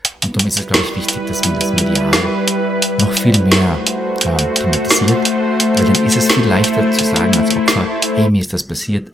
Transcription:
<<
  \new Staff \with { instrumentName = "Synth drone" } { \time 4/4 \key e \minor \tempo 4 = 173 << { <g b'>1~ | <g b'>1 | <a c''>1~ | <a c''>1~ |
<a c''>1~ | <a c''>1 | } \\ { e'1~ | e'1 | fis'1~ | fis'1 |
e'1~ | e'1 | } >> }
  \new DrumStaff \with { instrumentName = "Drums" } \drummode { \time 4/4 hh8 hh8 hh8 hh8 <hh sn>4 hh4 | hh8 hh8 hh8 hh8 <hh sn>4 hh4 | hh8 hh8 hh8 hh8 <hh sn>4 hh4 | hh8 hh8 hh8 hh8 <hh sn>8 hh8 hh4 |
hh8 hh8 hh8 hh8 <hh sn>4 hh4 | hh8 hh8 hh8 hh8 <hh sn>4 hh4 | }
>>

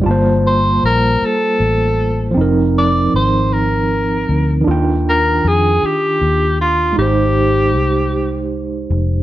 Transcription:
<<
  \new Staff \with { instrumentName = "Tenor saxophone" } { \time 6/8 \key g \phrygian \tempo 4. = 52 r8 c''8 bes'8 a'4. | r8 d''8 c''8 bes'4. | r8 bes'8 aes'8 g'4 f'8 | g'2 r4 | }
  \new Staff \with { instrumentName = "Tine electric piano" } { \time 6/8 \key g \phrygian <g bes f' c'' a''>2. | <f c' ees' bes'>2. | <ees d' f' g''>2. | <aes ees' g' c''>2. | }
  \new Staff \with { instrumentName = "Fingered electric bass" } { \clef bass \time 6/8 \key g \phrygian g,,4 bes,,8 r8 a,,4 | f,,4 aes,,4. d,8 | ees,4 f,8 r8 ees,4 | aes,,4 c,4. f,,8 | }
>>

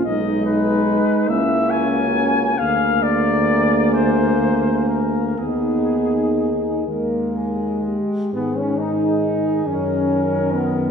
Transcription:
<<
  \new Staff \with { instrumentName = "Flugelhorn" } { \time 6/8 \key gis \minor \tempo 4. = 45 dis''8 b'4 e''8 gis''4 | eis''8 d''4 bis'4 ais'8 | gis'4. r4. | r4. ais'4. | }
  \new Staff \with { instrumentName = "French horn section" } { \time 6/8 \key gis \minor dis'4. e'8. fis'8. | gis'2. | gis'4. ais'8 gis'8 g'8 | gis'2. | }
  \new Staff \with { instrumentName = "Trombone section" } { \time 6/8 \key gis \minor dis'4. cis'4. | ais2. | dis'4. gis4. | b16 cis'16 dis'4 cis'4 b8 | }
  \new Staff \with { instrumentName = "Trombone" } { \time 6/8 \key gis \minor gis4. ais4. | ais2. | b4 r8 ais4 r8 | dis2. | }
  \new Staff \with { instrumentName = "Tuba" } { \clef bass \time 6/8 \key gis \minor b,,4 r8 cis,4. | d,2. | dis,4. dis,4 r8 | gis,4. fis,4. | }
>>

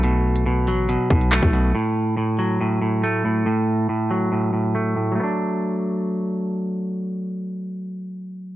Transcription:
<<
  \new Staff \with { instrumentName = "Clean electric guitar" } { \clef bass \time 4/4 \key b \minor \tempo 4 = 140 <b, a>4 b,8 fis8 b,8 b,8 a8 b,8 | a,4 a,8 fis8 a,8 a,8 a8 a,8 | a,4 a,8 fis8 a,8 a,8 a8 a,8 | <fis a b d'>1~ |
<fis a b d'>1 | }
  \new Staff \with { instrumentName = "808-style bass" } { \clef bass \time 4/4 \key b \minor b,,4. a,,8. r16 b,,8. b,,8. | r1 | r1 | r1 |
r1 | }
  \new DrumStaff \with { instrumentName = "Drums" } \drummode { \time 4/4 hh8. hh16 r8 hh8 hh8 bd16 hh16 <hc hh>16 <hh bd>16 hh8 | r4 r4 r4 r4 | r4 r4 r4 r4 | r4 r4 r4 r4 |
r4 r4 r4 r4 | }
>>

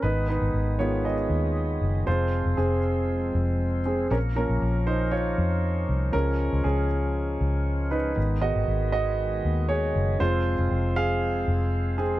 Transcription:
<<
  \new Staff \with { instrumentName = "Grand piano" } { \time 4/4 \key aes \mixolydian \tempo 4 = 118 <ees' ces''>8 <ees' ces''>4 <f' des''>8 <aes' ees''>2 | <f' c''>4 <c' aes'>2~ <c' aes'>8 <c' aes'>8 | <des' bes'>8 bes'4 <ees' c''>8 <f' des''>2 | bes'4 <des' aes'>2~ <des' aes'>8 <ees' ces''>8~ |
<ees' ces''>8 <ges' ees''>4 <ges' ees''>4. <aes' des''>4 | <f' c''>4. <aes' f''>2 <c' aes'>8 | }
  \new Staff \with { instrumentName = "Grand piano" } { \clef bass \time 4/4 \key aes \mixolydian r4. <ees aes ces'>8 r2 | <f aes c'>4. r2 r8 | r8 <f bes des'>2.~ <f bes des'>8 | <f aes des'>4. r2 r8 |
r8 <ees aes ces'>2.~ <ees aes ces'>8 | <f aes c'>8 r2. r8 | }
  \new Staff \with { instrumentName = "Tonewheel organ" } { \time 4/4 \key aes \mixolydian ces'1 | c'1 | des'1~ | des'1 |
ces'1 | c'1 | }
  \new Staff \with { instrumentName = "Tonewheel organ" } { \clef bass \time 4/4 \key aes \mixolydian << { aes1~ | aes1 | bes1 | aes1~ |
aes1~ | aes1 | } \\ { ees1 | f1~ | f1~ | f1 |
ees1 | f1 | } >> }
  \new Staff \with { instrumentName = "Fingered electric bass" } { \clef bass \time 4/4 \key aes \mixolydian aes,,8. aes,,16 aes,,4. ees,4 ges,,8 | f,,8. f,,16 f,,4. f,,4. | bes,,8. bes,,16 bes,,4. f,4 c,8 | des,8. des,16 des,4. des,4. |
aes,,8. aes,,16 aes,,4. ees,4 ges,,8 | f,,8. f,,16 f,,4. f,,4. | }
>>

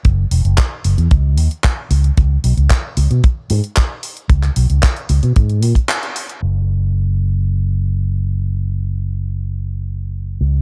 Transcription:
<<
  \new Staff \with { instrumentName = "Fingered electric bass" } { \clef bass \time 4/4 \key cis \minor \tempo 4 = 113 fis,,16 r16 e,,16 fis,,16 r8 fis,,16 e,16 cis,8 dis,16 r8. cis,16 r16 | cis,16 r16 b,,16 cis,16 r8 cis,16 b,16 r8 gis,16 r4 r16 | cis,16 r16 b,,16 cis,16 r8 cis,16 b,16 gis,8 ais,16 r4 r16 | fis,,1~ |
fis,,2.~ fis,,8 cis,8 | }
  \new DrumStaff \with { instrumentName = "Drums" } \drummode { \time 4/4 <hh bd>8 hho16 hh16 <hc hh bd>8 hho16 hh16 <hh bd>8 hho16 hh16 <hc hh bd>8 hho16 hh16 | <hh bd>8 hho16 hh16 <hc hh bd>8 hho16 hh16 <hh bd>8 hho16 hh16 <hc hh bd>8 hho16 hh16 | <hh bd>16 <hc hh>16 hho16 hh16 <hc hh bd>16 hh16 hho16 hh16 <hh bd>16 hh16 hho16 <hh bd>16 <hc hh>16 hh16 hho16 hh16 | r4 r4 r4 r4 |
r4 r4 r4 r4 | }
>>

